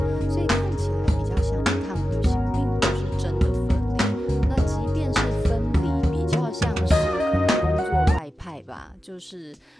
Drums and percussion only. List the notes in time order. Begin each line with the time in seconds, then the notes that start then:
0.20 closed hi-hat
0.49 snare, clap, closed hi-hat
0.78 closed hi-hat
1.08 kick, closed hi-hat
1.36 kick, closed hi-hat
1.66 snare, clap, closed hi-hat
1.95 closed hi-hat
2.24 kick, closed hi-hat
2.54 closed hi-hat
2.82 snare, clap, closed hi-hat
3.12 closed hi-hat
3.41 kick, closed hi-hat
3.69 kick, closed hi-hat
3.99 snare, clap, closed hi-hat
4.29 closed hi-hat
4.43 kick
4.58 kick, closed hi-hat
4.87 closed hi-hat
5.16 snare, clap, closed hi-hat
5.45 kick, closed hi-hat
5.74 kick, closed hi-hat
6.03 kick, closed hi-hat
6.32 high tom
6.62 mid tom
6.76 floor tom
6.91 kick, crash
7.20 closed hi-hat
7.49 snare, clap, closed hi-hat
7.78 closed hi-hat
8.07 kick, closed hi-hat